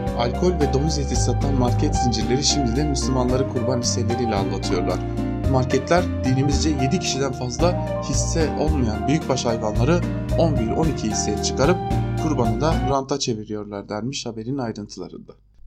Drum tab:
HH |xxxxxxxx|xxxxxxxx|xxxxxxxx|xxxxxxxx|
SD |--r--r--|r---r--r|--r--r--|r---r--r|
BD |o---o--o|o---o---|o---o---|o---o---|

HH |xxxxxxxx|xxxxxxxx|
SD |--r--r--|r---r--r|
BD |o---o--o|o--oo--o|